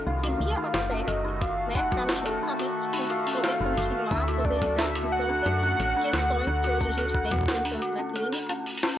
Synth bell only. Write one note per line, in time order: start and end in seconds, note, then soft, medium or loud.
0.07 0.13 D#4 medium
0.23 0.33 F#4 medium
0.57 0.63 D#4 medium
0.74 0.84 F#4 medium
0.91 1.06 C#4 medium
1.08 1.14 A4 medium
1.25 1.31 D#4 medium
1.41 1.51 F#4 medium
1.75 1.81 D#4 medium
1.92 2.02 F#4 medium
2.09 2.24 C#4 medium
2.26 2.32 A4 medium
2.43 2.49 D#4 medium
2.59 2.69 F#4 medium
2.93 2.99 D#4 medium
3.10 3.20 F#4 medium
3.27 3.42 C#4 medium
3.44 3.50 A4 medium
3.60 3.66 D#4 medium
3.77 3.87 F#4 medium
4.11 4.17 D4 medium
4.28 4.38 F#4 medium
4.45 4.60 C#4 medium
4.62 4.68 A4 medium
4.79 4.84 D4 medium
4.95 5.05 F#4 medium
5.29 5.35 D4 medium
5.46 5.56 F#4 medium
5.63 5.78 C#4 medium
5.80 5.86 A4 medium
5.97 6.02 D4 medium
6.13 6.23 F#4 medium
6.47 6.53 D4 medium
6.64 6.74 F#4 medium
6.81 6.96 C#4 medium
6.98 7.04 A4 medium
7.15 7.21 D4 medium
7.31 7.41 F#4 medium
7.65 7.71 D4 medium
7.82 7.92 F#4 medium
7.99 8.14 C#4 medium
8.16 8.22 A4 medium
8.33 8.39 D4 medium
8.50 8.64 C#4 medium
8.83 8.93 C#4 loud